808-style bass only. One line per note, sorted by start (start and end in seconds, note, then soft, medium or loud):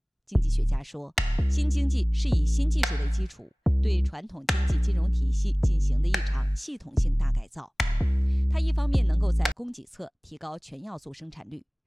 0.35 0.75 D1 medium
1.18 1.37 D1 medium
1.39 2.02 C2 medium
2.01 2.31 A1 medium
2.32 3.23 A1 medium
3.66 4.06 C2 medium
4.49 4.68 C2 medium
4.70 5.33 A#1 medium
5.32 5.62 G1 medium
5.63 6.55 G1 medium
6.97 7.37 D1 medium
7.80 7.99 D1 medium
8.01 8.64 C2 medium
8.63 8.93 A1 medium
8.94 9.52 A1 medium